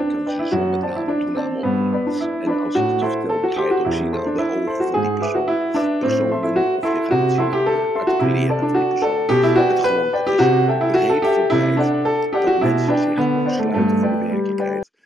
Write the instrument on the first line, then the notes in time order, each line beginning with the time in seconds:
grand piano
Already playing: D4 B4 D5 G5
0.26 B4 D5 G5
0.39 E4
0.52 F#2 F#4
0.82 C5 D5 A5
0.96 E4
1.08 D4
1.35 C4 C5 D5 A5
1.63 G2 B3
1.93 B4 D5 B5
2.07 D4
2.20 E4
2.47 D4 B4 D5 B5
2.75 A2 F#4
3.02 E4 A4 C5 C6
3.29 A4
3.43 F#4
3.56 G4 A4 C5 C6
3.71 F#4
3.85 E2 E4
4.12 A4 C5 C6
4.26 D4
4.38 E4
4.67 A4 C5 C6
4.80 F#4
4.94 G#2 G#4
5.21 B4 E5 D6
5.35 F#4
5.48 E4
5.74 D4 B4 E5 D6
6.03 A2 C4
6.31 A4 E5 C6
6.43 E4
6.56 F#4
6.83 E4 A4 E5 C6
7.11 C3 F#4
7.38 E4 A4 E5 C6
7.53 G4
7.66 A4
7.95 A4 E5 C6
8.07 F#4
8.19 C3 E4
8.50 A4 D5 A5
8.62 D4
8.74 F#4
9.02 A4 D5 A5
9.29 B2 G4
9.43 E4
9.55 F#4 B4 D5 G5
9.84 B4
10.13 B4 D5 G5
10.27 G4
10.39 C3 F#4
10.68 A4 E5 G5
10.81 E4
10.94 F#4
11.09 A4
11.22 G4 A4 E5 G5
11.50 C3 E4
11.77 D4 A4 D5 F#5
12.05 A4
12.33 G4 A4 D5 F#5
12.47 F#4
12.61 B2 E4
12.88 D4 B4 D5 G5
13.18 D3 B3
13.45 C5 D5 F#5
13.59 A3
13.74 G2 A3
14.02 B4 D5 G5
14.30 G3
14.59 B4 D5 G5